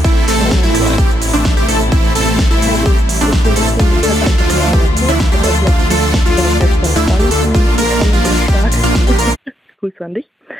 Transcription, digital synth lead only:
X:1
M:4/4
L:1/16
Q:1/4=128
K:Dm
V:1 name="Digital synth lead"
E2 A3 E3 G z2 D2 G A z | E2 A3 E3 G z2 D2 G A z | F2 A3 F3 G z2 E2 G A z | F2 A3 F3 G z2 E2 G A z |
F2 B3 F3 G z2 F2 G B z |]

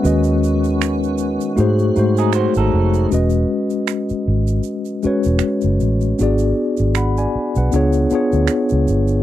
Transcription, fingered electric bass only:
X:1
M:4/4
L:1/16
Q:"Swing 16ths" 1/4=78
K:E
V:1 name="Fingered electric bass" clef=bass
D,,6- D,, z G,,2 G,,3 G,,, ^E,,,2 | E,,,2 z4 G,,,2 z3 E,,, z F,,, A,,,2 | G,,,2 z G,,,3 z B,,, C,,2 z =D,, z C,, =G,,,2 |]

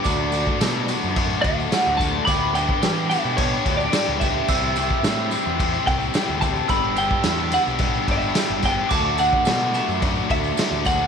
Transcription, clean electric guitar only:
X:1
M:4/4
L:1/16
Q:1/4=108
K:D
V:1 name="Clean electric guitar"
d8- d2 f4 a2 | b2 g4 e2 c3 d3 e2- | e8- e2 g4 a2 | b2 g4 f2 z2 e4 g2 |
a2 f4 e2 z2 e4 f2 |]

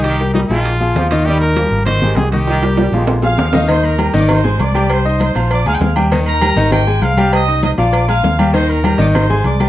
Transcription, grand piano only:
X:1
M:4/4
L:1/8
Q:1/4=198
K:Eb
V:1 name="Grand piano"
[E,Ee] [G,GB]2 [F,FA]2 [F,FA]2 [E,Ee] | [E,Ee]2 [G,GB]2 [E,Ee] [A,GA]2 [E,Ee]- | [E,Ee] [G,GB]2 [F,A,F]2 [F,FA]2 [E,Ee] | [E,Ee]2 [G,Gg] [E,Ee]2 [A,Aa]2 [G,Gg]- |
[G,Gg] [Eee']2 [F,Ff]2 [A,Aa]2 [G,Gg] | [E,Ee]2 [G,Gg] [E,Ee]2 [A,Aa]2 [G,Gg]- | [G,Gg] [Eee']2 [F,Ff]2 [A,Aa]2 [G,Gg] | [E,Ee]2 [G,Gg] [E,Ee]2 [A,Aa]2 [G,Gg] |]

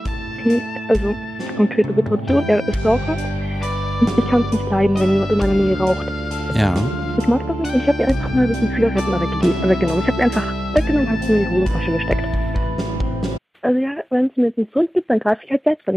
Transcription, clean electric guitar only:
X:1
M:6/8
L:1/8
Q:3/8=45
K:Am
V:1 name="Clean electric guitar"
A,, A, A, C A, E | G, D B B, B D | D, D A F A D | C, G, A E A G, |
A,, C B E B C |]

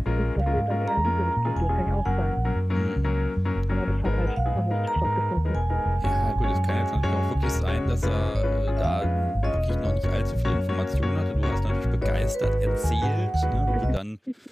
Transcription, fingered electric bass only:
X:1
M:4/4
L:1/16
Q:"Swing" 1/4=120
K:G#dor
V:1 name="Fingered electric bass" clef=bass
A,,,2 C,,2 G,,3 D,, E,,2 A,,2 =E,,,2 ^E,,,2 | F,,,2 A,,,2 F,,3 C,,3 F,,2 F,,,2 =G,,,2 | G,,,2 B,,,2 G,,3 D,, G,,2 D,,2 =E,,,2 ^E,,,2 | F,,,2 G,,,2 F,,3 C,, F,,2 C,,2 D,,,2 =E,,,2 |
E,,,2 G,,,4 E,,2 E,,2 G,,,2 =E,,,2 ^E,,,2 | F,,,2 A,,,2 F,,3 C,, F,,2 C,,2 F,,,2 A,,,2 | G,,,2 z G,,,3 D,,2 G,,2 D,,2 G,,,2 ^B,,,2 |]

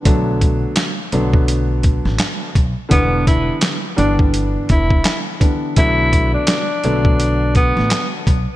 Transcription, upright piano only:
X:1
M:4/4
L:1/8
Q:"Swing 16ths" 1/4=84
K:Bm
V:1 name="Upright piano"
[D,F,A,B,D]2 z [D,F,A,B,D]4 z | [D,E,G,B,D]2 z [D,E,G,B,D]4 [D,E,G,B,D] | [D,F,A,B,D]2 z [D,F,A,B,D]4 z |]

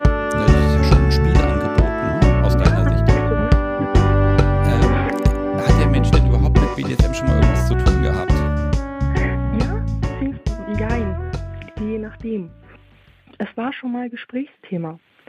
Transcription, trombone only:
X:1
M:4/4
L:1/16
Q:"Swing 16ths" 1/4=69
K:D
V:1 name="Trombone"
D3 C2 z D2 E2 D2 E2 D2- | D2 D4 C D6 z3 | E3 F3 D2 C2 C4 z2 | E3 F E4 D6 z2 |]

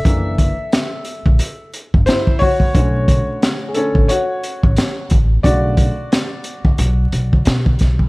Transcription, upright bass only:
X:1
M:4/4
L:1/16
Q:"Swing 16ths" 1/4=89
K:Bm
V:1 name="Upright bass" clef=bass
F,,,3 z4 ^A,,, z3 G,,, z4 | B,,,3 z4 A,,, z3 A,,, z2 A,,,2 | B,,,3 z4 D,, B,,,2 B,,,2 B,,2 B,,,2 |]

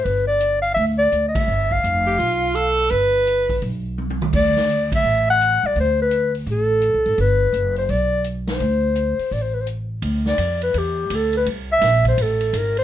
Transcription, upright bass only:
X:1
M:4/4
L:1/8
Q:"Swing" 1/4=168
K:Gmix
V:1 name="Upright bass" clef=bass
G,,,4 D,,2 D,,2 | G,,,2 F,,,2 B,,,4 | G,,,4 B,,,4 | D,,4 A,,,3 C,, |
D,,4 A,,,2- (3A,,, C,, _A,,, | G,,,2 ^F,,,2 B,,,4 | D,,3 z A,,,4 | D,,2 F,,2 E,,2 D,,2 |
C,,2 _B,,,2 A,,,2 _A,,,2 |]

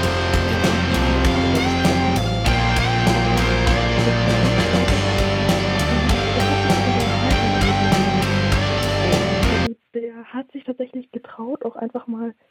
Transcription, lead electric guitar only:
X:1
M:4/4
L:1/8
Q:1/4=99
K:Gm
V:1 name="Lead electric guitar"
c4 f g2 f | g g2 c d3 d- | d4 f g2 f | g g2 c d3 c |]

